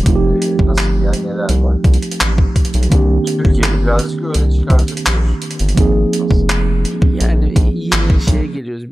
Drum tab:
HH |x---x---x---x---x---xxxxx---xxxx|x---x---x---x---x---xxxxx---xxxx|x---x---x---x---x---x---x---x---|
CP |--------x---------------x-------|--------x---------------x-------|--------x---------------x-------|
BD |o-----o-------------o-----o-o---|o-----o-------------o-----------|o-----o-------o-----o-----o-o---|